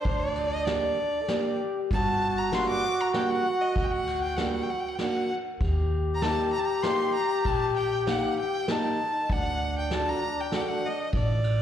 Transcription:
0.00 1.23 D4 medium
0.00 0.20 C5 medium
0.05 0.79 D2 medium
0.05 kick medium
0.05 ride soft
0.19 0.50 D5 medium
0.36 ride medium
0.49 0.67 D#5 medium
0.65 0.98 A#3 medium
0.65 0.98 D4 medium
0.65 0.98 G4 medium
0.65 1.59 D5 medium
0.65 snare medium
0.65 ride soft
1.22 1.31 A4 medium
1.28 1.60 A#3 medium
1.28 1.60 D4 medium
1.28 1.92 G4 medium
1.28 1.60 G4 medium
1.28 snare medium
1.28 ride soft
1.91 2.65 G1 loud
1.91 5.30 F#4 loud
1.91 2.40 A5 loud
1.91 kick medium
1.91 ride medium
2.38 2.56 A#5 medium
2.52 2.83 G3 medium
2.52 2.83 A#3 medium
2.52 2.83 D4 medium
2.52 2.69 C6 medium
2.52 snare medium
2.52 ride medium
2.70 3.02 D6 loud
3.00 3.15 A#5 medium
3.14 3.45 G3 medium
3.14 3.45 A#3 medium
3.14 3.45 D4 medium
3.14 3.32 G5 medium
3.14 snare medium
3.14 ride soft
3.31 3.63 F#5 medium
3.61 3.85 D#5 medium
3.75 4.50 D2 medium
3.75 kick medium
3.75 ride soft
3.84 3.93 G5 medium
3.91 4.22 F#5 medium
4.07 ride soft
4.23 4.38 G5 medium
4.36 4.69 G3 medium
4.36 4.69 A#3 medium
4.36 4.69 D4 medium
4.36 4.48 F#5 medium
4.36 snare medium
4.36 ride soft
4.46 4.55 G5 soft
4.54 4.64 F#5 medium
4.63 4.71 G5 medium
4.70 4.81 F#5 medium
4.80 4.89 G5 medium
4.88 4.97 F#5 medium
4.95 5.05 G5 medium
4.95 snare medium
4.95 ride soft
5.00 5.30 A#3 medium
5.00 5.30 D4 medium
5.00 5.30 F#4 medium
5.04 5.31 F#5 medium
5.61 6.34 D#2 medium
5.61 8.69 G4 loud
5.61 kick medium
5.61 ride soft
6.15 6.23 A#5 medium
6.21 6.53 A#3 medium
6.21 6.53 D#4 soft
6.21 6.53 G4 medium
6.21 6.52 A5 medium
6.21 snare medium
6.21 ride medium
6.53 6.61 A#5 loud
6.59 6.66 A5 medium
6.65 6.84 A#5 medium
6.83 7.15 A#3 medium
6.83 7.15 D#4 medium
6.83 7.15 G4 medium
6.83 7.14 C6 medium
6.83 snare medium
6.83 ride medium
7.14 7.47 A#5 loud
7.45 8.19 A#1 medium
7.45 7.76 A5 loud
7.45 kick medium
7.45 ride medium
7.76 8.05 G5 medium
7.76 ride soft
8.06 8.37 A#3 medium
8.06 8.38 D#4 medium
8.06 8.38 F#5 medium
8.06 8.36 F#5 medium
8.06 snare medium
8.06 ride soft
8.40 8.72 G5 medium
8.67 8.99 A#3 medium
8.67 9.31 D#4 medium
8.67 8.99 D#4 medium
8.67 8.99 G4 medium
8.67 9.33 A5 medium
8.67 snare medium
8.67 ride soft
9.29 10.03 D2 medium
9.29 11.47 D4 medium
9.29 9.77 F#5 medium
9.29 kick medium
9.29 ride soft
9.79 9.95 G5 medium
9.90 10.21 A3 medium
9.90 10.21 D4 medium
9.90 10.21 F#4 medium
9.90 10.10 A5 medium
9.90 snare medium
9.90 ride soft
10.09 10.42 A#5 medium
10.41 10.57 G5 medium
10.52 10.82 A3 medium
10.52 10.83 D4 medium
10.52 10.83 F#4 medium
10.52 10.63 F#5 medium
10.52 snare medium
10.52 ride soft
10.61 10.69 G5 medium
10.68 10.87 F#5 medium
10.86 11.15 D#5 medium
11.12 11.62 A1 medium
11.12 11.62 D5 medium
11.12 kick medium
11.12 ride soft
11.44 ride soft

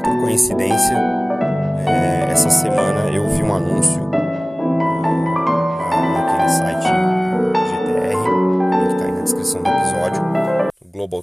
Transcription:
0.04 0.49 B2 medium
0.04 0.73 A5 medium
0.50 0.93 G3 soft
0.50 0.93 B3 soft
0.50 0.93 E4 soft
0.71 0.95 G5 medium
0.94 1.38 G3 soft
0.94 1.38 B3 soft
0.94 1.38 E4 soft
0.94 1.30 F#5 medium
1.30 1.42 D5 medium
1.41 1.87 G1 medium
1.41 1.88 E5 medium
1.87 2.31 E3 soft
1.87 2.31 B3 soft
1.87 2.31 E4 soft
1.87 2.23 F#5 medium
2.21 2.34 D5 medium
2.34 2.75 E3 soft
2.34 2.75 B3 soft
2.34 2.76 E4 soft
2.34 2.46 E5 medium
2.45 2.57 F#5 medium
2.56 2.68 E5 medium
2.67 2.79 C5 medium
2.78 3.22 G1 medium
2.78 3.91 D5 medium
3.24 3.65 E3 soft
3.24 3.66 B3 soft
3.24 3.66 E4 soft
3.70 4.10 E3 soft
3.70 4.10 B3 soft
3.70 4.11 E4 soft
4.13 4.57 A1 medium
4.13 4.81 E5 medium
4.59 5.00 E3 soft
4.59 5.01 C4 soft
4.59 5.01 E4 medium
4.80 5.04 B5 medium
5.04 5.45 E3 soft
5.04 5.45 C4 soft
5.04 5.46 E4 medium
5.04 5.27 A5 medium
5.26 5.37 B5 medium
5.36 5.48 D6 medium
5.47 5.91 E2 medium
5.47 5.81 C6 medium
5.80 5.92 B5 medium
5.92 6.35 E3 soft
5.92 6.36 C4 soft
5.92 6.36 E4 medium
5.92 6.04 A5 medium
6.03 6.15 B5 medium
6.16 6.28 G5 medium
6.28 6.39 A5 medium
6.39 6.82 E3 medium
6.39 6.82 C4 soft
6.39 6.82 E4 soft
6.39 6.74 G5 medium
6.74 6.85 E5 medium
6.85 7.30 B1 medium
6.85 7.55 F#5 medium
7.32 7.76 D#3 medium
7.32 7.76 B3 medium
7.32 7.76 A4 medium
7.55 8.14 A5 loud
7.80 8.22 D#3 soft
7.80 8.23 B3 soft
7.80 8.23 A4 medium
8.14 8.26 C6 medium
8.26 8.71 F#2 medium
8.26 8.60 B5 medium
8.60 8.72 G5 medium
8.72 9.16 D#3 soft
8.72 9.17 B3 medium
8.72 9.17 A4 medium
8.72 9.66 A5 medium
9.20 9.62 D#3 soft
9.20 9.63 B3 soft
9.20 9.63 A4 soft
9.65 10.11 C2 medium
9.65 10.35 G5 medium
10.12 10.56 E3 soft
10.12 10.56 G3 soft
10.12 10.56 G4 medium
10.35 10.47 E5 medium
10.47 10.60 C5 medium
10.59 10.70 E3 soft
10.59 10.70 G3 soft
10.59 10.70 G4 soft
10.59 10.70 D5 medium

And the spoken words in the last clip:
por coincidência, é, essa semana eu vi um anúncio é, na, naquele site GTR, o link está aí na descrição do episódio, Global